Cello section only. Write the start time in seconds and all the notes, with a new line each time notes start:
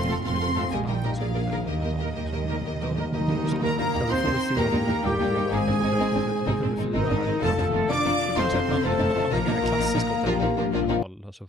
Already playing: C4
0.25 C4
0.73 G#3
0.89 G3
1.20 F3
1.68 D#3
3.14 D#3
3.64 A#3
3.79 A#3
4.10 C4
4.58 A#3
5.05 G3
5.53 G#3
6.95 D#3
7.44 A3
7.59 A3
7.91 D4
8.38 C4
8.85 A3
9.32 A#3